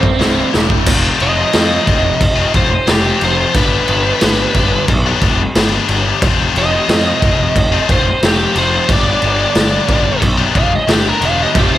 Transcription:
Already playing: C2 G2 C3 G3 C4 E4 C5
0.03 muted distorted electric guitar stroke, kick
0.19 C1 C2 G2 C3 G3 E4, snare
0.37 C3 G3 E4
0.53 E1 G2 C3 G3 E4, snare
0.69 C3 G3 E4, kick
0.86 F1 F2 C3 F3 A3 C4 F4, kick, crash
1.20 F1 D#5, crash
1.36 F3 A3 C4 F4
1.53 F2 C3 F3 A3 C4 F4, snare, crash
1.87 F1 F3 A3 C4 F4, kick, crash
2.03 muted distorted electric guitar stroke
2.21 F1, kick, crash
2.36 F3 A3 C4 F4
2.53 F1 F3 A3 C4 F4 C5, kick, crash
2.71 muted distorted electric guitar stroke
2.87 F1 F2 C3 F3 A3 C4 F4 G4, snare, crash
3.21 F1 C5, crash
3.37 F3 A3 C4 F4
3.54 G1 G2 D3 G3 B3 D4 G4 B4, kick, crash
3.88 G1, crash
4.05 G3 B3 D4 G4
4.21 G1 G2 D3 G3 B3 D4 G4, snare, crash
4.54 G1 G3 B3 D4 G4, kick, crash
4.73 muted distorted electric guitar stroke
4.88 B1, kick, crash
5.06 G3 B3 D4 G4
5.21 F1 G3 B3 D4 G4, kick, crash
5.40 muted distorted electric guitar stroke
5.55 G1 G2 D3 G3 B3 D4 G4, snare, crash
5.89 G1, crash
6.05 G3 B3 D4 G4
6.22 F1 F2 C3 F3 A3 C4 F4, kick, crash
6.55 F1 D#5, crash
6.72 F3 A3 C4 F4
6.88 F2 C3 F3 A3 C4 F4, snare, crash
7.22 F1 F3 A3 C4 F4, kick, crash
7.40 muted distorted electric guitar stroke
7.56 F1, kick, crash
7.72 F3 A3 C4 F4
7.89 F1 F3 A3 C4 F4 C5, kick, crash
8.06 muted distorted electric guitar stroke
8.23 F1 F2 C3 F3 A3 C4 F4 G4, snare, crash
8.55 F1 C5, crash
8.72 F3 A3 C4 F4
8.89 G1 G2 D3 G3 B3 D4 G4, kick, crash
8.93 D5
9.22 G1, crash
9.38 G3 B3 D4 G4
9.54 G1 G2 D3 G3 B3 D4 G4, snare, crash
9.88 G1 G3 B3 D4 G4, kick, crash
10.05 muted distorted electric guitar stroke
10.22 B1, kick, crash
10.38 G3 B3 D4 G4
10.55 F1 G3 B3 D4 G4 F5, kick, crash
10.71 muted distorted electric guitar stroke
10.76 D#5
10.88 G1 G2 D3 G3 B3 D4 G4, snare, crash
10.93 G4
11.08 A#4
11.21 E1 F5, crash
11.37 G3 B3 D4 G4
11.43 D#5
11.54 F1 F2 C3 F3 A3 C4 F4, kick, crash
11.59 G4
11.71 F3 A3 C4 F4 C5

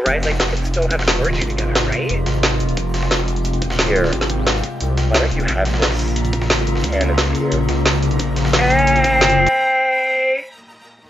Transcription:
0.06 F1 C3 G#3 F4, kick, closed hi-hat
0.23 snare, closed hi-hat
0.31 snare
0.40 snare, closed hi-hat
0.48 snare
0.57 closed hi-hat
0.65 closed hi-hat
0.74 closed hi-hat
0.82 closed hi-hat
0.91 kick, closed hi-hat
0.99 E1, snare
1.08 snare, open hi-hat
1.16 closed hi-hat
1.25 D#1, closed hi-hat
1.33 snare
1.41 G#1, kick, closed hi-hat
1.50 closed hi-hat
1.58 kick, closed hi-hat
1.75 snare, closed hi-hat
1.92 closed hi-hat
2.09 F1, closed hi-hat
2.26 G#1, snare, closed hi-hat
2.43 snare, closed hi-hat
2.60 closed hi-hat
2.69 closed hi-hat
2.77 F1, kick, closed hi-hat
2.94 snare, closed hi-hat
3.03 snare
3.11 snare, closed hi-hat
3.19 snare
3.28 closed hi-hat
3.36 closed hi-hat
3.45 closed hi-hat
3.53 closed hi-hat
3.62 kick, closed hi-hat
3.70 D#1, snare
3.79 snare, open hi-hat
3.87 closed hi-hat
3.96 closed hi-hat
4.04 snare
4.13 G#1, kick, closed hi-hat
4.21 snare, closed hi-hat
4.30 kick, closed hi-hat
4.47 snare, closed hi-hat
4.64 kick, closed hi-hat
4.81 C2, closed hi-hat
4.97 snare, closed hi-hat
5.14 snare, closed hi-hat
5.23 snare
5.31 D#1, closed hi-hat
5.40 closed hi-hat
5.48 A#1 C#3 A#3 F4, kick, closed hi-hat
5.65 snare, closed hi-hat
5.74 snare
5.82 snare, closed hi-hat
5.91 snare
5.99 closed hi-hat
6.08 closed hi-hat
6.16 closed hi-hat
6.25 closed hi-hat
6.33 kick, closed hi-hat
6.42 A1, snare
6.50 snare, open hi-hat
6.59 closed hi-hat
6.67 G#1, closed hi-hat
6.75 snare
6.84 C#2, kick, closed hi-hat
6.92 closed hi-hat
7.01 kick, closed hi-hat
7.18 snare, closed hi-hat
7.35 closed hi-hat
7.52 A#1, closed hi-hat
7.69 C#2, snare, closed hi-hat
7.86 snare, closed hi-hat
8.03 closed hi-hat
8.11 closed hi-hat
8.19 A#1, kick, closed hi-hat
8.36 snare, closed hi-hat
8.45 snare
8.53 snare, closed hi-hat
8.62 snare
8.70 closed hi-hat
8.79 closed hi-hat
8.87 closed hi-hat
8.96 closed hi-hat
9.04 kick, closed hi-hat
9.16 G#1
9.21 snare, closed hi-hat
9.30 closed hi-hat

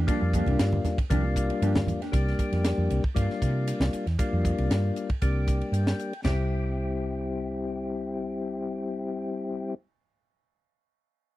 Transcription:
0.07 F3 G3 A#3 D4 F4 G4, kick, hi-hat pedal, ride
0.22 F2, muted clean electric guitar stroke
0.33 F3 A#3 D4 G4, kick, hi-hat pedal, ride
0.46 C2 A#3 D4 G4, ride, low conga
0.59 G2, muted clean electric guitar stroke, snare, hi-hat pedal, ride
0.73 high conga
0.85 muted clean electric guitar stroke, snare, hi-hat pedal, ride, low conga
0.98 muted fretless electric bass stroke, muted clean electric guitar stroke, kick, ride
1.10 C2 F3 G3 A#3 D4 F4 G4, kick, hi-hat pedal, ride, high conga
1.25 muted clean electric guitar stroke
1.36 muted clean electric guitar stroke, kick, hi-hat pedal, ride
1.50 muted clean electric guitar stroke, ride
1.62 G2 F3 A#3 D4 G4, hi-hat pedal, ride
1.75 muted clean electric guitar stroke, snare, high conga
1.87 hi-hat pedal, ride, low conga
2.02 A#3 D4 G4, snare, ride
2.12 C2 G3 A#3 D4 G4, kick, hi-hat pedal, ride
2.27 snare
2.39 kick, hi-hat pedal, ride
2.52 F2, snare, ride
2.65 snare, hi-hat pedal, ride
2.78 F2
2.90 C2, hi-hat pedal, ride
3.04 kick
3.14 G2 G3 A#3 D4 F4, kick, hi-hat pedal, ride
3.29 muted fretless electric bass stroke, snare
3.42 C3, kick, hi-hat pedal, ride
3.67 hi-hat pedal, ride
3.80 C2, snare
3.93 muted fretless electric bass stroke, hi-hat pedal, ride
4.06 E2, snare, ride
4.19 G3 A#3 D4 F4, kick, hi-hat pedal, ride
4.33 F2
4.45 kick, hi-hat pedal, ride
4.58 C2, ride
4.70 G2, snare, hi-hat pedal, ride
4.96 hi-hat pedal, ride
5.09 muted fretless electric bass stroke, kick, ride
5.22 C2 G3 A#3 D4 G4, kick, hi-hat pedal, ride
5.47 kick, hi-hat pedal, ride
5.61 ride
5.72 G2 G5, hi-hat pedal, ride
5.87 snare
5.99 hi-hat pedal, ride
6.13 ride
6.24 C2 G3 C4 E4 G4, snare, floor tom, crash

